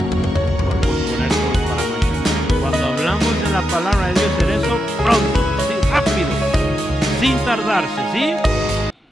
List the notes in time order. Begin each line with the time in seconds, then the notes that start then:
Already playing: F#3 A#3 C#4 F#4 A#4 C#5 F#5 C#6
0.00 mid tom
0.12 F#1, mid tom
0.24 mid tom
0.35 F#1 C#5, mid tom
0.47 floor tom
0.59 F#1, floor tom
0.71 floor tom
0.83 D#2 A#3 C#4 D#4 F#4 A#4 D#5 F#5 C#6, kick, crash
1.07 A#3, closed hi-hat
1.19 D#2
1.30 D#2 C#4 G#4, snare, clap, closed hi-hat
1.54 D#2 F#4, kick, closed hi-hat
1.66 closed hi-hat
1.78 A#3 A#4, closed hi-hat
2.02 D#2 C#4, kick, closed hi-hat
2.14 closed hi-hat
2.25 D#2 A#3, snare, clap, closed hi-hat
2.49 D#2 B3 D#4 G#4 A#4 B4 G#5 A#5 D#6, kick, open hi-hat
2.73 B3 D#5, closed hi-hat
2.97 B3, closed hi-hat
3.10 D#2
3.21 D#2 D#4, snare, clap, closed hi-hat
3.45 D#2 A#4, closed hi-hat
3.69 B3, closed hi-hat
3.93 D#2 D#4, kick, closed hi-hat
4.16 D#2 B3 C#5, snare, clap, closed hi-hat
4.39 C#2 E3 C#4 E4 G#4 C#5 E5 E6, kick, open hi-hat
4.63 E3 A#4, closed hi-hat
4.88 G#3, closed hi-hat
4.99 C#2 G#4
5.12 C#2 C#4, snare, clap, closed hi-hat
5.35 C#2 G#4 B4, kick, closed hi-hat
5.59 G#3 C#5, closed hi-hat
5.83 C#2 C#4, kick, closed hi-hat
5.94 C#5
6.06 C#2 G#3 E5, snare, clap, closed hi-hat
6.31 C#2 C#4, open hi-hat
6.42 C#5
6.53 C#2 D#3 D#4 F4 G#4 C5 D#5 F5 D#6, kick, closed hi-hat
6.61 C#5
6.78 G#3, closed hi-hat
6.90 C#2
7.02 C#2 D#4, snare, clap, closed hi-hat
7.26 C#2 F4, closed hi-hat
7.38 closed hi-hat
7.50 G#3
7.74 D#4 A#5
7.97 G#3 G#5
8.21 D#4 D#5
8.44 G#1 G#2 D#3 G#3 B3 D#4 F#4 G#4 B4 D#5 F#5 G#5 D#6, kick, crash
8.68 G#1 D#3 G#3, closed hi-hat